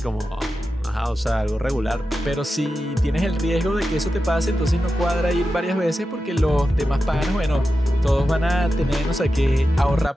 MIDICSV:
0, 0, Header, 1, 5, 480
1, 0, Start_track
1, 0, Tempo, 425532
1, 1429, Time_signature, 4, 2, 24, 8
1, 11360, End_track
2, 0, Start_track
2, 0, Title_t, "Synth drone"
2, 0, Program_c, 0, 95
2, 0, Note_on_c, 0, 57, 84
2, 0, Note_on_c, 0, 64, 71
2, 0, Note_on_c, 0, 71, 87
2, 7146, Note_off_c, 0, 57, 0
2, 7146, Note_off_c, 0, 64, 0
2, 7146, Note_off_c, 0, 71, 0
2, 7191, Note_on_c, 0, 57, 85
2, 7194, Note_on_c, 0, 64, 78
2, 7194, Note_on_c, 0, 71, 89
2, 10993, Note_off_c, 0, 71, 0
2, 11360, Note_off_c, 0, 57, 0
2, 11360, Note_off_c, 0, 64, 0
2, 11360, End_track
3, 0, Start_track
3, 0, Title_t, "Sub bass"
3, 0, Program_c, 1, 38
3, 0, Note_on_c, 1, 33, 95
3, 229, Note_on_c, 1, 28, 100
3, 246, Note_off_c, 1, 33, 0
3, 712, Note_on_c, 1, 35, 83
3, 729, Note_off_c, 1, 28, 0
3, 1416, Note_off_c, 1, 35, 0
3, 1430, Note_on_c, 1, 33, 99
3, 2150, Note_on_c, 1, 28, 104
3, 2167, Note_off_c, 1, 33, 0
3, 2615, Note_off_c, 1, 28, 0
3, 3352, Note_on_c, 1, 33, 97
3, 4069, Note_on_c, 1, 28, 102
3, 4086, Note_off_c, 1, 33, 0
3, 4552, Note_on_c, 1, 35, 84
3, 4569, Note_off_c, 1, 28, 0
3, 5256, Note_off_c, 1, 35, 0
3, 5990, Note_on_c, 1, 28, 102
3, 6229, Note_off_c, 1, 28, 0
3, 7192, Note_on_c, 1, 33, 101
3, 7911, Note_on_c, 1, 28, 101
3, 7928, Note_off_c, 1, 33, 0
3, 8390, Note_on_c, 1, 35, 81
3, 8407, Note_off_c, 1, 28, 0
3, 9095, Note_off_c, 1, 35, 0
3, 9110, Note_on_c, 1, 33, 104
3, 9830, Note_on_c, 1, 28, 98
3, 9847, Note_off_c, 1, 33, 0
3, 10295, Note_off_c, 1, 28, 0
3, 10553, Note_on_c, 1, 35, 89
3, 10790, Note_on_c, 1, 38, 87
3, 10807, Note_off_c, 1, 35, 0
3, 11012, Note_off_c, 1, 38, 0
3, 11030, Note_on_c, 1, 33, 102
3, 11360, Note_off_c, 1, 33, 0
3, 11360, End_track
4, 0, Start_track
4, 0, Title_t, "Riser"
4, 0, Program_c, 2, 103
4, 0, Note_on_c, 2, 60, 78
4, 6228, Note_off_c, 2, 60, 0
4, 11360, End_track
5, 0, Start_track
5, 0, Title_t, "Drums"
5, 229, Note_on_c, 9, 37, 52
5, 229, Note_on_c, 9, 42, 52
5, 341, Note_off_c, 9, 37, 0
5, 341, Note_off_c, 9, 42, 0
5, 470, Note_on_c, 9, 38, 123
5, 470, Note_on_c, 9, 42, 82
5, 582, Note_off_c, 9, 38, 0
5, 582, Note_off_c, 9, 42, 0
5, 709, Note_on_c, 9, 42, 54
5, 822, Note_off_c, 9, 42, 0
5, 950, Note_on_c, 9, 42, 83
5, 1063, Note_off_c, 9, 42, 0
5, 1190, Note_on_c, 9, 42, 53
5, 1303, Note_off_c, 9, 42, 0
5, 1430, Note_on_c, 9, 37, 54
5, 1430, Note_on_c, 9, 42, 85
5, 1542, Note_off_c, 9, 37, 0
5, 1542, Note_off_c, 9, 42, 0
5, 1670, Note_on_c, 9, 42, 55
5, 1783, Note_off_c, 9, 42, 0
5, 1911, Note_on_c, 9, 42, 79
5, 2024, Note_off_c, 9, 42, 0
5, 2150, Note_on_c, 9, 37, 52
5, 2150, Note_on_c, 9, 42, 53
5, 2263, Note_off_c, 9, 37, 0
5, 2263, Note_off_c, 9, 42, 0
5, 2389, Note_on_c, 9, 38, 122
5, 2389, Note_on_c, 9, 42, 82
5, 2502, Note_off_c, 9, 38, 0
5, 2502, Note_off_c, 9, 42, 0
5, 2629, Note_on_c, 9, 42, 53
5, 2742, Note_off_c, 9, 42, 0
5, 2869, Note_on_c, 9, 42, 83
5, 2982, Note_off_c, 9, 42, 0
5, 2997, Note_on_c, 9, 37, 52
5, 3109, Note_on_c, 9, 42, 53
5, 3110, Note_off_c, 9, 37, 0
5, 3222, Note_off_c, 9, 42, 0
5, 3349, Note_on_c, 9, 37, 54
5, 3349, Note_on_c, 9, 42, 80
5, 3350, Note_on_c, 9, 36, 127
5, 3462, Note_off_c, 9, 37, 0
5, 3462, Note_off_c, 9, 42, 0
5, 3463, Note_off_c, 9, 36, 0
5, 3589, Note_on_c, 9, 42, 58
5, 3701, Note_off_c, 9, 42, 0
5, 3828, Note_on_c, 9, 42, 77
5, 3941, Note_off_c, 9, 42, 0
5, 4068, Note_on_c, 9, 37, 50
5, 4068, Note_on_c, 9, 42, 53
5, 4181, Note_off_c, 9, 37, 0
5, 4181, Note_off_c, 9, 42, 0
5, 4308, Note_on_c, 9, 38, 127
5, 4308, Note_on_c, 9, 42, 81
5, 4421, Note_off_c, 9, 38, 0
5, 4421, Note_off_c, 9, 42, 0
5, 4548, Note_on_c, 9, 42, 52
5, 4661, Note_off_c, 9, 42, 0
5, 4789, Note_on_c, 9, 42, 80
5, 4901, Note_off_c, 9, 42, 0
5, 5029, Note_on_c, 9, 42, 53
5, 5142, Note_off_c, 9, 42, 0
5, 5269, Note_on_c, 9, 37, 52
5, 5269, Note_on_c, 9, 42, 80
5, 5270, Note_on_c, 9, 36, 125
5, 5381, Note_off_c, 9, 37, 0
5, 5381, Note_off_c, 9, 42, 0
5, 5383, Note_off_c, 9, 36, 0
5, 5509, Note_on_c, 9, 42, 52
5, 5622, Note_off_c, 9, 42, 0
5, 5637, Note_on_c, 9, 38, 39
5, 5749, Note_on_c, 9, 42, 78
5, 5750, Note_off_c, 9, 38, 0
5, 5861, Note_off_c, 9, 42, 0
5, 5987, Note_on_c, 9, 37, 51
5, 5987, Note_on_c, 9, 42, 52
5, 6100, Note_off_c, 9, 37, 0
5, 6100, Note_off_c, 9, 42, 0
5, 7185, Note_on_c, 9, 60, 58
5, 7189, Note_on_c, 9, 37, 57
5, 7189, Note_on_c, 9, 42, 84
5, 7190, Note_on_c, 9, 36, 120
5, 7298, Note_off_c, 9, 60, 0
5, 7302, Note_off_c, 9, 37, 0
5, 7302, Note_off_c, 9, 42, 0
5, 7303, Note_off_c, 9, 36, 0
5, 7314, Note_on_c, 9, 64, 86
5, 7318, Note_on_c, 9, 63, 80
5, 7427, Note_off_c, 9, 64, 0
5, 7429, Note_on_c, 9, 42, 60
5, 7431, Note_off_c, 9, 63, 0
5, 7542, Note_off_c, 9, 42, 0
5, 7557, Note_on_c, 9, 36, 63
5, 7668, Note_on_c, 9, 42, 79
5, 7670, Note_off_c, 9, 36, 0
5, 7676, Note_on_c, 9, 60, 85
5, 7781, Note_off_c, 9, 42, 0
5, 7788, Note_off_c, 9, 60, 0
5, 7908, Note_on_c, 9, 37, 55
5, 7908, Note_on_c, 9, 42, 55
5, 8021, Note_off_c, 9, 37, 0
5, 8021, Note_off_c, 9, 42, 0
5, 8045, Note_on_c, 9, 64, 106
5, 8049, Note_on_c, 9, 60, 56
5, 8148, Note_on_c, 9, 38, 126
5, 8148, Note_on_c, 9, 42, 84
5, 8158, Note_off_c, 9, 64, 0
5, 8162, Note_off_c, 9, 60, 0
5, 8261, Note_off_c, 9, 38, 0
5, 8261, Note_off_c, 9, 42, 0
5, 8388, Note_on_c, 9, 42, 56
5, 8500, Note_off_c, 9, 42, 0
5, 8515, Note_on_c, 9, 60, 89
5, 8628, Note_off_c, 9, 60, 0
5, 8629, Note_on_c, 9, 42, 83
5, 8742, Note_off_c, 9, 42, 0
5, 8865, Note_on_c, 9, 60, 57
5, 8868, Note_on_c, 9, 42, 56
5, 8978, Note_off_c, 9, 60, 0
5, 8981, Note_off_c, 9, 42, 0
5, 9004, Note_on_c, 9, 63, 63
5, 9108, Note_on_c, 9, 37, 56
5, 9108, Note_on_c, 9, 42, 88
5, 9109, Note_on_c, 9, 36, 121
5, 9117, Note_off_c, 9, 63, 0
5, 9221, Note_off_c, 9, 37, 0
5, 9221, Note_off_c, 9, 42, 0
5, 9222, Note_off_c, 9, 36, 0
5, 9233, Note_on_c, 9, 63, 91
5, 9243, Note_on_c, 9, 64, 98
5, 9346, Note_off_c, 9, 63, 0
5, 9350, Note_on_c, 9, 42, 57
5, 9351, Note_on_c, 9, 60, 82
5, 9356, Note_off_c, 9, 64, 0
5, 9463, Note_off_c, 9, 42, 0
5, 9464, Note_off_c, 9, 60, 0
5, 9589, Note_on_c, 9, 42, 82
5, 9702, Note_off_c, 9, 42, 0
5, 9712, Note_on_c, 9, 60, 56
5, 9824, Note_off_c, 9, 60, 0
5, 9829, Note_on_c, 9, 37, 54
5, 9829, Note_on_c, 9, 42, 56
5, 9942, Note_off_c, 9, 37, 0
5, 9942, Note_off_c, 9, 42, 0
5, 9946, Note_on_c, 9, 64, 97
5, 10059, Note_off_c, 9, 64, 0
5, 10068, Note_on_c, 9, 38, 126
5, 10068, Note_on_c, 9, 42, 83
5, 10181, Note_off_c, 9, 38, 0
5, 10181, Note_off_c, 9, 42, 0
5, 10206, Note_on_c, 9, 60, 82
5, 10309, Note_on_c, 9, 42, 56
5, 10319, Note_off_c, 9, 60, 0
5, 10422, Note_off_c, 9, 42, 0
5, 10438, Note_on_c, 9, 36, 65
5, 10549, Note_on_c, 9, 42, 87
5, 10550, Note_off_c, 9, 36, 0
5, 10554, Note_on_c, 9, 60, 60
5, 10662, Note_off_c, 9, 42, 0
5, 10667, Note_off_c, 9, 60, 0
5, 10677, Note_on_c, 9, 37, 54
5, 10788, Note_on_c, 9, 42, 56
5, 10790, Note_off_c, 9, 37, 0
5, 10901, Note_off_c, 9, 42, 0
5, 10908, Note_on_c, 9, 63, 75
5, 11021, Note_off_c, 9, 63, 0
5, 11025, Note_on_c, 9, 60, 75
5, 11028, Note_on_c, 9, 37, 53
5, 11028, Note_on_c, 9, 42, 85
5, 11030, Note_on_c, 9, 36, 125
5, 11138, Note_off_c, 9, 60, 0
5, 11140, Note_off_c, 9, 37, 0
5, 11140, Note_off_c, 9, 42, 0
5, 11143, Note_off_c, 9, 36, 0
5, 11153, Note_on_c, 9, 63, 100
5, 11161, Note_on_c, 9, 64, 89
5, 11265, Note_off_c, 9, 63, 0
5, 11269, Note_on_c, 9, 42, 55
5, 11274, Note_off_c, 9, 64, 0
5, 11360, Note_off_c, 9, 42, 0
5, 11360, End_track
0, 0, End_of_file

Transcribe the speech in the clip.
como, un- ajá, o sea, algo regular. Pero si tienes el riesgo de que eso te pase, entonces no cuadra ir varias veces porque los demás panas, bueno, todos van a tener, no sé, que ahorrar